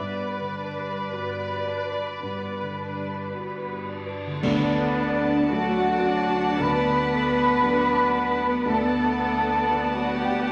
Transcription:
0.00 2.19 G2 soft
0.00 1.00 G2 soft
0.00 0.54 B3 soft
0.00 0.24 B4 soft
0.00 3.84 B4 soft
0.00 0.54 B4 soft
0.00 3.87 D5 medium
0.40 0.99 D3 soft
0.57 1.13 D4 soft
0.57 1.13 D5 soft
0.77 1.36 G3 soft
1.12 2.10 G2 soft
1.12 1.68 B3 soft
1.12 1.50 F#4 soft
1.12 1.68 B4 soft
1.49 2.09 G3 soft
1.68 2.24 D4 soft
1.68 2.24 D5 soft
1.87 2.46 B4 soft
2.23 4.39 G2 soft
2.23 3.21 G2 soft
2.23 2.75 B3 soft
2.23 2.75 B4 soft
2.61 3.19 D3 soft
2.79 3.34 D4 soft
2.79 3.34 D5 soft
2.96 3.55 G3 soft
3.33 4.31 G2 soft
3.33 3.89 B3 soft
3.33 3.70 F#4 soft
3.33 3.88 B4 soft
3.70 4.29 G3 soft
3.89 4.44 D4 soft
3.89 4.44 D5 soft
4.06 4.43 B4 soft
4.26 8.16 D3 medium
4.31 8.21 A3 soft
4.35 8.25 D4 medium
4.39 6.56 D2 medium
4.39 6.01 D3 medium
4.39 6.56 D3 medium
4.39 5.47 B3 medium
4.39 8.29 A4 medium
4.39 8.62 A5 medium
4.39 concert bass drum medium
4.39 crash medium
4.44 8.62 D2 medium
4.44 5.47 D3 medium
4.44 5.47 D4 loud
4.44 5.47 D5 medium
4.44 8.63 D5 medium
4.44 8.63 F#5 medium
5.50 6.60 F#3 medium
5.50 6.56 F#3 soft
5.50 6.05 A3 medium
5.50 6.57 D4 soft
5.50 6.60 F#4 medium
5.50 6.57 A4 soft
5.50 6.60 F#5 medium
6.05 6.60 D4 medium
6.59 8.62 D2 medium
6.59 8.62 D3 medium
6.59 8.66 B3 loud
6.59 7.13 B3 medium
6.59 8.66 B4 loud
6.59 8.66 B5 loud
7.13 7.64 A3 medium
7.64 8.62 F#3 medium
7.64 8.62 D4 medium
7.64 8.15 D4 medium
7.64 8.62 A4 medium
8.15 10.52 B3 medium
8.65 10.52 D2 medium
8.65 10.52 D3 medium
8.65 9.93 A3 medium
8.65 9.95 A4 medium
8.65 10.52 D5 medium
8.65 10.52 F#5 medium
8.65 9.92 A5 medium
8.65 10.52 A5 medium
9.70 10.52 A3 soft
9.70 10.52 D4 soft
9.70 10.52 A4 medium
9.95 10.21 F#3 medium
9.95 10.20 F#4 medium
9.95 10.20 F#5 medium
10.20 10.52 G3 medium
10.20 10.52 G4 medium
10.20 10.52 G5 medium

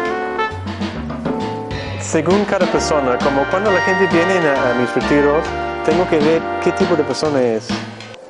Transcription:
0.00 0.48 A3 medium
0.00 0.48 C4 medium
0.00 0.48 D4 medium
0.00 0.12 F4 loud
0.00 0.48 F#4 medium
0.00 0.48 A4 medium
0.05 0.49 D2 medium
0.05 kick soft
0.05 ride medium
0.10 0.38 F#4 medium
0.38 0.46 A4 loud
0.50 0.94 F#2 loud
0.50 hi-hat pedal medium
0.66 snare medium
0.80 snare medium
0.95 1.39 D2 medium
0.95 mid tom medium
1.10 mid tom medium
1.25 1.83 A3 medium
1.25 1.83 C4 medium
1.25 1.83 D4 medium
1.25 1.83 F#4 medium
1.25 1.84 A4 medium
1.25 mid tom loud
1.39 1.84 A2 medium
1.39 snare medium
1.39 hi-hat pedal medium
1.70 kick medium
1.70 crash medium
1.85 2.29 G2 medium
1.85 kick soft
2.30 2.59 C2 loud
2.30 kick soft
2.30 snare medium
2.30 hi-hat pedal medium
2.30 ride medium
2.60 3.17 A#3 medium
2.60 3.17 D4 medium
2.60 3.18 D4 medium
2.60 3.17 F4 medium
2.60 3.18 G4 loud
2.60 3.18 A#4 loud
2.60 3.18 F5 loud
2.60 muted upright bass stroke soft
2.60 snare loud
2.60 ride medium
2.76 3.19 D2 medium
3.20 3.64 A#1 medium
3.20 3.62 A#3 medium
3.20 3.66 D4 medium
3.20 3.66 F4 medium
3.20 3.66 G4 medium
3.20 3.66 A#4 medium
3.20 3.66 D5 medium
3.20 3.66 G5 loud
3.20 kick soft
3.20 snare medium
3.20 hi-hat pedal medium
3.20 ride medium
3.51 ride medium
3.64 4.09 G1 medium
3.64 4.06 D3 medium
3.64 4.07 F3 medium
3.64 4.06 A#3 medium
3.64 4.08 G4 loud
3.64 4.08 D5 loud
3.64 4.08 F5 loud
3.64 4.08 A#5 loud
3.64 kick soft
3.64 ride medium
4.08 4.39 A1 loud
4.08 4.51 D3 loud
4.08 4.51 F3 loud
4.08 4.51 A#3 loud
4.08 4.53 G4 loud
4.08 4.53 D5 loud
4.08 4.53 F5 loud
4.08 4.53 A#5 loud
4.08 kick soft
4.08 snare medium
4.08 hi-hat pedal medium
4.08 ride medium
4.41 muted upright bass stroke soft
4.41 ride medium
4.54 4.84 A#1 loud
4.54 4.96 A#3 loud
4.54 4.96 D4 medium
4.54 4.98 F4 loud
4.54 4.97 G4 loud
4.54 4.98 A#4 loud
4.54 4.98 D5 medium
4.54 4.98 G5 loud
4.54 kick soft
4.54 ride medium
4.98 5.44 C2 loud
4.98 5.27 A3 medium
4.98 5.29 F4 medium
4.98 5.29 A#4 medium
4.98 kick soft
4.98 snare medium
4.98 hi-hat pedal medium
4.98 ride medium
5.02 5.30 D5 medium
5.02 5.30 A5 loud
5.28 5.41 A#3 medium
5.28 5.41 D4 medium
5.28 5.43 G4 medium
5.32 5.45 F4 medium
5.32 5.45 A#4 medium
5.32 5.45 D5 medium
5.32 5.45 G5 medium
5.42 5.89 D2 loud
5.42 6.18 A#3 medium
5.42 6.18 D4 medium
5.42 6.18 F4 medium
5.42 kick soft
5.42 ride medium
5.47 6.21 D4 medium
5.47 6.21 G4 medium
5.47 6.21 A#4 medium
5.47 6.21 F5 loud
5.90 6.34 A#1 loud
5.90 kick soft
5.90 snare medium
5.90 hi-hat pedal medium
5.90 ride medium
6.19 7.51 A#3 medium
6.19 7.51 D4 medium
6.19 7.52 D4 medium
6.19 7.51 F4 medium
6.19 7.52 G4 medium
6.19 7.52 A#4 medium
6.19 7.52 F5 loud
6.19 snare loud
6.19 ride medium
6.34 6.79 F2 medium
6.80 7.09 G2 loud
6.80 kick soft
6.80 snare medium
6.80 hi-hat pedal medium
6.80 ride medium
7.10 muted upright bass stroke soft
7.10 ride medium
7.25 7.69 A#2 medium
7.25 kick soft
7.25 ride medium
7.69 8.14 A2 loud
7.69 kick soft
7.69 snare medium
7.69 hi-hat pedal medium
7.69 ride medium
8.00 ride medium

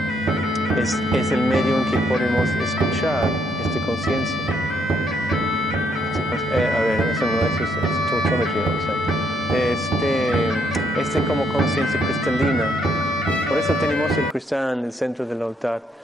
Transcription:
0.00 4.05 D2 medium
0.07 0.28 B4 medium
0.07 frame drum soft
0.27 0.37 A4 medium
0.27 frame drum medium
0.37 0.43 B4 medium
0.43 0.66 A4 medium
0.66 0.70 B4 medium
0.70 0.84 G4 medium
0.70 frame drum medium
0.84 0.93 B4 medium
0.93 1.31 A4 medium
1.12 frame drum medium
1.31 1.51 A4 medium
1.31 1.34 B4 medium
1.31 frame drum soft
1.51 1.93 D5 medium
1.51 1.54 E5 medium
1.51 frame drum medium
1.93 2.14 B4 medium
1.93 1.97 E5 medium
1.93 frame drum medium
2.14 2.60 C5 medium
2.14 2.18 D5 medium
2.38 frame drum medium
2.60 2.77 D5 medium
2.60 frame drum soft
2.77 4.03 D5 medium
2.77 2.80 E5 medium
2.77 frame drum medium
3.01 frame drum soft
3.23 frame drum medium
3.65 frame drum medium
4.03 9.07 D2 medium
4.03 4.08 E5 medium
4.03 frame drum medium
4.08 4.48 D5 medium
4.48 4.70 B4 medium
4.48 4.51 E5 medium
4.48 frame drum medium
4.70 5.07 C5 medium
4.90 frame drum medium
5.07 5.11 D5 medium
5.07 frame drum soft
5.11 5.29 B4 medium
5.29 5.71 A4 medium
5.29 5.33 D5 medium
5.29 frame drum medium
5.71 5.92 G4 medium
5.71 5.75 B4 medium
5.71 frame drum medium
5.92 6.33 A4 medium
5.92 5.96 B4 medium
6.15 frame drum medium
6.33 6.58 A4 medium
6.33 6.36 B4 medium
6.33 frame drum soft
6.57 7.00 B4 medium
6.57 frame drum medium
6.99 7.17 C5 medium
6.99 frame drum medium
7.17 7.58 D5 medium
7.17 7.20 E5 medium
7.41 frame drum medium
7.58 7.62 F#5 medium
7.62 7.85 E5 medium
7.62 frame drum soft
7.83 8.26 D5 medium
7.83 frame drum medium
8.03 frame drum soft
8.25 8.42 B4 medium
8.25 frame drum medium
8.42 8.46 D5 medium
8.46 9.09 A4 medium
8.66 frame drum medium
8.87 frame drum soft
9.08 14.09 D2 medium
9.08 10.29 D5 medium
9.08 frame drum medium
9.50 frame drum medium
9.92 frame drum medium
10.13 frame drum soft
10.29 10.50 A4 medium
10.29 10.32 E5 medium
10.34 frame drum medium
10.50 10.71 C5 medium
10.50 10.54 D5 medium
10.71 10.95 B4 medium
10.71 10.74 D5 medium
10.76 frame drum medium
10.95 11.60 A4 medium
11.17 frame drum medium
11.38 frame drum soft
11.59 11.77 D5 medium
11.59 frame drum medium
11.77 12.01 C5 medium
11.77 11.81 E5 medium
12.01 12.22 D5 medium
12.01 frame drum medium
12.22 12.42 E5 medium
12.42 12.47 F#5 medium
12.42 frame drum medium
12.47 12.52 E5 medium
12.52 12.61 F#5 medium
12.61 12.79 E5 medium
12.61 frame drum soft
12.79 13.22 D5 medium
12.79 12.82 F#5 medium
12.85 frame drum medium
13.06 frame drum soft
13.22 13.43 E5 medium
13.22 13.25 F#5 medium
13.27 13.47 E5 medium
13.27 frame drum medium
13.43 13.89 D5 medium
13.43 13.46 F#5 medium
13.49 13.91 D5 medium
13.69 frame drum medium
13.89 14.11 C5 medium
13.89 14.12 C5 medium
13.89 frame drum soft
14.10 14.30 D2 medium
14.10 14.30 B4 medium
14.10 frame drum medium

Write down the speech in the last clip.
es, es el medio en que podemos escuchar esta conciencia. Con- eh, a ver, eso no, eso es, tautology. Este, este como conciencia cristalina. Por eso tenemos el cristal en el centro del altar,